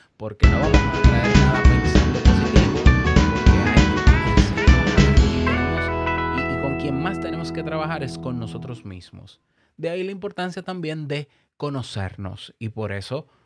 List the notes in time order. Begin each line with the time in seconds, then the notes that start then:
0.43 E1 E2 B2 E3 G#3 B3 E4 E5, kick, snare
0.62 G#1 E3 G#3 B3 E4 C#5, snare
0.73 G#1 E3 G#3 B3 E4 B4, kick, snare, hi-hat pedal
0.93 E3 G#3 B3 E4, muted fretless electric bass stroke, snare
1.04 B1 E2 B2 E3 G#3 B3 E4, kick, snare
1.23 E3 G#3 B3 E4 G#4, muted fretless electric bass stroke, snare
1.29 snare
1.34 C#2 E3 G#3 B3 E4 B4, kick, snare, hi-hat pedal
1.53 E3 G#3 B3 E4 F#4, snare
1.64 B1 B2 D#3 A3 B3 F#4, kick, snare
1.84 D#2 A3 B3 F#4, snare
1.95 D#2 D#3 A3 B3 F#4, kick, snare, hi-hat pedal
2.14 A3 B3 F#4, muted fretless electric bass stroke, snare
2.25 F#2 B2 D#3 A3 B3 F#4, kick, snare
2.44 A3 B3 F#4, muted fretless electric bass stroke, snare
2.55 A2 D#3 A3 B3 F#4, kick, snare, hi-hat pedal
2.74 A3 B3 F#4, muted fretless electric bass stroke, snare
2.85 B1 B2 D#3 A3 B3 F#4 D5, kick, snare
3.04 D#2 A3 B3 F#4 C#5, snare
3.15 D#2 D#3 A3 B3 F#4 B4, kick, snare, hi-hat pedal
3.35 A3 B3 F#4, muted fretless electric bass stroke, snare
3.46 F#2 B2 D#3 A3 B3 F#4, kick, snare
3.65 A3 B3 F#4 G#4, muted fretless electric bass stroke, snare
3.76 D#2 D#3 A3 B3 F#4 B4, kick, snare, hi-hat pedal
3.96 A3 B3 F#4, muted fretless electric bass stroke, snare
4.07 E1 E2 B2 E3 G#3 B3 E4, kick, snare
4.26 G#1 E3 G#3 B3 E4, snare
4.36 G#1 E3 G#3 B3 E4, kick, snare, hi-hat pedal
4.55 E3 G#3 B3 E4 B4, snare
4.66 B1 E2 B2 E3 G#3 B3 E4 D5, kick, snare
4.86 E3 G#3 B3 E4, muted fretless electric bass stroke, snare
4.97 C#2 E3 G#3 B3 E4 E5, kick, snare, hi-hat pedal
5.15 E1 E2 B2 E3, kick, crash
5.20 G#3 B3 E4
5.47 D5 F#5
5.57 D5 F#5
5.77 D5 F#5
5.88 B4 E5
6.06 B4 E5
6.18 B4 E5
6.38 E5